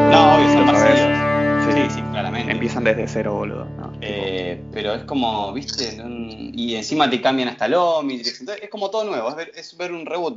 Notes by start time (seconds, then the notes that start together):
Already playing: D2 A2 D3 D4
0.27 D3
0.77 D3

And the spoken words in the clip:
Boludo. No, obvio, son vacíos. Sí, sí, sí, claramente. Empiezan desde cero, boludo. No, eh, pero es como, viste, y encima te cambian hasta el Omnitrix. Entonces es como todo nuevo, es ver, es ver un reboot.